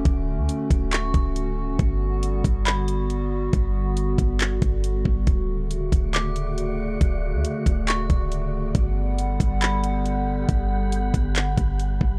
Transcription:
Already playing: D3 A3 C#4 F#4
0.05 D1, kick, closed hi-hat
0.38 D2
0.49 closed hi-hat
0.71 D1, kick, closed hi-hat
0.92 C#6, clap, closed hi-hat
1.14 C#1, kick, closed hi-hat
1.36 closed hi-hat
1.79 G1 D3 G3 B3, kick, closed hi-hat
2.23 closed hi-hat
2.44 G1, kick, closed hi-hat
2.66 B5, clap, closed hi-hat
2.88 closed hi-hat
3.10 closed hi-hat
3.53 G1, kick, closed hi-hat
3.97 closed hi-hat
4.18 G1, kick, closed hi-hat
4.40 clap, closed hi-hat
4.62 G1, kick, closed hi-hat
4.84 closed hi-hat
5.05 G1, kick
5.27 D1 C#3 A3 F#4 D5 C#7, kick, closed hi-hat
5.71 closed hi-hat
5.92 D1, kick, closed hi-hat
6.14 D6, clap, closed hi-hat
6.36 closed hi-hat
6.58 closed hi-hat
7.01 D1, kick, closed hi-hat
7.34 D2
7.45 closed hi-hat
7.66 D1, kick, closed hi-hat
7.88 C#6, clap, closed hi-hat
8.10 C#1, kick, closed hi-hat
8.32 closed hi-hat
8.75 G1 D3 G3 B3 G4 F#5 B5, kick, closed hi-hat
9.19 closed hi-hat
9.40 G1, kick, closed hi-hat
9.62 B5, clap, closed hi-hat
9.84 closed hi-hat
10.06 closed hi-hat
10.49 G1, kick, closed hi-hat
10.92 closed hi-hat
11.14 G1, kick, closed hi-hat
11.36 clap, closed hi-hat
11.57 G1, kick, closed hi-hat
11.79 closed hi-hat
12.01 G1, kick

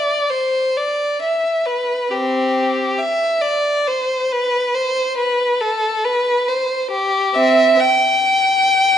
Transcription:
Already playing: D5
0.30 C5
0.77 D5
1.22 E5
1.66 B4
2.11 C4 G4
2.99 E5
3.42 D5
3.87 C5
4.32 B4
4.75 C5
5.17 B4
5.61 A4
6.04 B4
6.48 C5
6.91 G4
7.34 C4 E5
7.80 G5

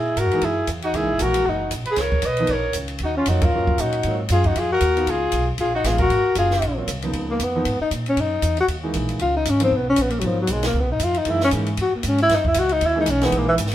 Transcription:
Already playing: A#2 E4 G#4
0.16 G#2 F#4 A#4, kick, hi-hat pedal, ride
0.25 F#2
0.31 E3 G#3 A#3 D#4, ride
0.41 F#2 E4 G#4, kick, ride
0.67 E2, kick, hi-hat pedal, ride
0.82 D#4 F#4, ride
0.93 C#2 E3 G#3 A#3 D#4 E4 G#4, kick, ride
1.03 A#1
1.12 F#1
1.19 A#1 E3 G#3 A#3 F#4 A#4, kick, hi-hat pedal, ride
1.34 ride
1.45 F#1 F#4, kick
1.49 D#4
1.71 A#1, kick, hi-hat pedal, ride
1.85 B4, muted upright bass stroke, ride
1.91 G#4
1.96 C#2 C#5, kick, snare, ride
2.01 A#4
2.12 kick
2.22 B1 D#5, kick, hi-hat pedal, ride
2.27 B4
2.37 F3 A#3 B3 D#4, ride
2.47 A#1, kick, ride
2.51 A#4 C#5
2.73 C#2, kick, hi-hat pedal, ride
2.88 ride
2.98 D#2, kick, ride
3.03 D#4 F#4
3.17 C#4 F4
3.26 F2 F#3 A#3 D#4 F4 F#4, kick, hi-hat pedal, ride
3.30 C#4
3.42 F4 A#4, kick, ride
3.54 F#3 A#3 C#4 F#4
3.67 kick
3.78 A#2 D#4 F#4, kick, hi-hat pedal, ride
3.92 ride
4.03 G#2 F#3 A#3, kick, ride
4.08 C4 F4
4.29 F#2 F4, kick, hi-hat pedal, ride
4.33 G#4
4.44 D#4, kick, ride
4.48 F#4
4.56 F2 F4 G#4, kick, ride
4.72 F#4 A#4
4.81 D#2, kick, hi-hat pedal, ride
4.97 A#3 B3 D#4 F4, ride
5.07 C#2 F4 G#4, kick, ride
5.32 B1, kick, hi-hat pedal, ride
5.58 A#1 F4 G#4, kick, ride
5.75 D#4 F#4
5.84 A1 G#3 B3 D4 F4 G#4, kick, snare, hi-hat pedal, ride
5.98 F#4 A#4, kick, ride
6.10 G#1, kick, ride
6.35 F#1 F4 G#4, kick, hi-hat pedal, ride
6.51 snare
6.62 A#1, kick, ride
6.77 F#3 A#3 C4 F4
6.88 C2, kick, hi-hat pedal, ride
7.02 C#2 F3 A#3 B3 D#4, ride
7.13 C#2, kick, ride
7.31 A#3
7.39 F2 B3, kick, hi-hat pedal, ride
7.55 F3 A#3 B3 D#4
7.65 G#2, kick, ride
7.81 D#4, muted upright bass stroke
7.91 A#2, kick, hi-hat pedal, ride
8.06 C#4, ride
8.17 F#2 D#4, kick, ride
8.42 E2, kick, hi-hat pedal, ride
8.57 F#4, ride
8.68 D#2, kick, ride
8.83 E3 G#3 A#3 D#4
8.94 A#1, kick, hi-hat pedal, ride
9.09 ride
9.19 C#2 F4, kick, ride
9.37 D#4
9.45 G#1, kick, hi-hat pedal, ride
9.50 C#4
9.60 F3 A#3 B3 C4 D#4, ride
9.71 B1, kick
9.76 B3
9.89 C#4
9.96 A#1, kick, hi-hat pedal, ride
10.02 B3
10.10 A#3, ride
10.20 G#1 F#3, kick, ride
10.24 F3 A#3 B3 D#4
10.41 F#3
10.47 B1, kick, hi-hat pedal, ride
10.52 G#3
10.63 A#3, snare, ride
10.74 C#2, kick
10.80 B1 B3
10.92 G#1 D#4
10.99 F2, kick, hi-hat pedal, ride
11.04 F4
11.14 D#4, ride
11.25 F#2 E3 G#3 A#3 D#4, kick, ride
11.31 E4
11.40 C#4, snare
11.51 G#2 E3 G#3 A#3 D#4, kick, hi-hat pedal, ride
11.66 ride
11.77 E2, kick, ride
11.82 F#4
11.95 A#3, muted upright bass stroke
12.03 G#2, kick, hi-hat pedal, ride
12.08 C#4
12.18 E4, ride
12.29 F#2, kick, snare, ride
12.35 D#4
12.45 E4, kick
12.54 C#2, kick, hi-hat pedal, ride
12.59 F#4
12.69 D#4, ride
12.81 D#2, kick, ride
12.86 E4
12.95 E3 G#3 A#3 D#4
13.00 D#4
13.06 B1, kick, hi-hat pedal, ride
13.10 C#4
13.21 E3 G#3 A#3 B3 D#4, snare, ride
13.32 A#1, kick, ride
13.38 A#3
13.49 E3
13.58 G#1, kick, hi-hat pedal, ride
13.66 snare
13.71 ride

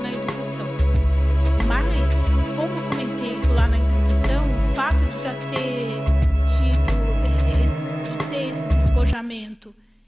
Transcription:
Already playing: C#3 G#3 F#4 B4 C#5 E5
0.00 E4
0.13 cabasa
0.28 cross-stick, cabasa
0.79 C#2, cabasa
0.94 kick, cabasa
1.45 cabasa
1.60 G#1, cross-stick, cabasa
1.93 C#2
2.11 cabasa
2.26 C#2, cabasa
2.77 cabasa
2.92 cross-stick, cabasa
3.43 C#2, cabasa
3.58 kick, cabasa
4.09 cabasa
4.24 G#1, cross-stick, cabasa
4.57 G#1
4.75 cabasa
4.90 C#2, cabasa
5.41 cabasa
5.56 cross-stick, cabasa
6.06 C#2 D#3, cabasa
6.22 kick, cabasa
6.73 cabasa
6.88 G#1, cross-stick, cabasa
7.21 C#2
7.39 cabasa
7.54 C#2, cabasa
8.05 cabasa
8.20 cross-stick, cabasa
8.70 C#2, cabasa
8.86 kick, cabasa

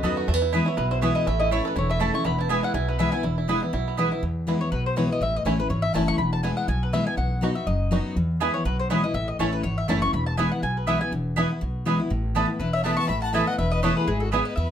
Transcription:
Already playing: F#2 B3 F#4 D#5
0.03 D#2 F#3 B3 D#4 F#4 A4 D#5 B5
0.17 F#4
0.28 E2 A3
0.34 B3
0.42 E4
0.53 E3 G#3 B3 E4 B4 G#5
0.66 B3 E4 C#5
0.77 B1 B2 B3 B4
0.91 E4 C5
1.01 E3 G#3 B3 E4 B4 C#5 G#5
1.15 E4 D#5
1.27 A1 A2 A3 E5
1.40 E4 D#5
1.51 E3 A3 C#4 E4 C#5 A5
1.65 C#4 E4 A4 B4
1.76 E1 E2 E4 C#5
1.89 A3 E5
2.00 E3 A3 C#4 E4 A4 C#5 A5
2.14 C#4 E4 C#6
2.24 E1 E2 B3 B5
2.39 E4 A5
2.49 E3 G#3 B3 E4 B4 G#5
2.63 E4 F#5
2.74 B1 B2 E4 G#5
2.88 B3 B4
2.98 E3 G#3 B3 E4 B4 E5 G#5
3.12 B3 E4 G#5
3.23 E1 E2 E4
3.38 E4
3.48 E3 G#3 B3 E4 B4 G#5
3.61 B3 E4
3.73 B1 B2 E4
3.88 B3
3.97 E3 G#3 B3 E4 B4 G#5
4.11 B3 E4
4.23 E2
4.47 E3 G#3 B3 E4
4.61 B3 E4 C#5
4.72 B1 B2 B4
4.86 C5
4.96 E3 G#3 B3 E4 C#5
5.09 B3 E4 D#5
5.21 A1 A2 E5
5.36 D#5
5.45 A1 E3 A3 C#4 E4 C#5
5.58 C#4 E4 B4
5.70 G#1 E2 C#5
5.82 E5
5.94 F#1 E3 A3 C#4 E4 A5
6.08 C#6
6.18 E1 E2 B5
6.33 A5
6.43 E3 G#3 B3 E4 G#5
6.57 F#5
6.68 B1 B2 G#5
6.83 B4
6.93 E3 G#3 B3 E4 E5
7.06 B3 E4 G#5
7.17 B1 B2 F#5
7.41 F#3 B3 D#4 F#4
7.55 D#4 F#4 E5
7.67 F#1 F#2 D#5
7.91 F#3 B3 D#4 F#4
8.16 E2
8.40 E3 G#3 B3 E4 B4 G#5
8.54 B3 E4 C#5
8.65 B1 B2 B4
8.79 C5
8.90 E3 G#3 B3 E4 B4 C#5 G#5
9.03 B3 E4 D#5
9.14 A1 A2 E5
9.28 D#5
9.39 A1 E3 A3 C#4 E4 C#5 A5
9.53 B4
9.63 G#1 E2 C#5
9.78 E5
9.88 F#1 E3 A3 C#4 E4 C#5 A5
10.02 C#4 E4 C#6
10.13 E1 E2 B5
10.26 A5
10.37 E3 G#3 B3 E4 B4 G#5
10.51 B3 E4 F#5
10.62 B1 B2 G#5
10.77 B4
10.87 E3 G#3 B3 E4 B4 E5 G#5
11.01 B3 E4 G#5
11.12 E1 E2
11.36 E3 G#3 B3 E4 B4 G#5
11.50 B3 E4
11.61 B1 B2
11.85 E3 G#3 B3 E4 B4 G#5
12.00 B3 E4
12.10 A1 A2
12.35 E3 A3 B3 E4 B4 A5
12.48 B3 E4
12.60 E1 E2 E4 B4
12.73 C#5 E5
12.84 E3 A3 B3 E4 B4 E5 A5
12.97 B3 E4 A5 C#6
13.08 A1 A2 E5 B5
13.22 F#5 A5
13.33 E3 A3 B3 E4 B4 E5 G#5 A5
13.47 B3 E4 D#5 F#5
13.58 E1 E2 B4 E5
13.72 B4 D#5
13.83 E3 A3 B3 E4 A4 B4 C#5 A5
13.97 G#4 B4
14.07 G#1 G#3 E4 G#4
14.20 F#4 A4
14.32 G#3 B3 E4 G#4 B4 G#5
14.45 B4 D#5
14.56 E2 B3 B4 E5

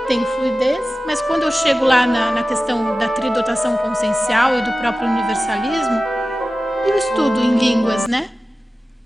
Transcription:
0.06 C5
0.75 B4
1.11 D5
1.45 E4 E5
1.81 B4
2.15 D4 D5
2.50 A4
2.84 D5
2.91 C5
2.97 D5
3.19 E5
3.54 B4 D#5
3.90 D#5
4.26 F#5
4.63 D#4
4.98 E4 G5
5.34 F#4
5.69 G4 E5
6.06 B4
6.41 E4 C5
6.76 G4
7.12 A3 A4
7.47 E4
7.83 G3 G4 D5

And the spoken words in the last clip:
tem fluidez, mas quando eu chego lá na, na questão da tridotação consciencial e do próprio universalismo, e o estudo em línguas, né?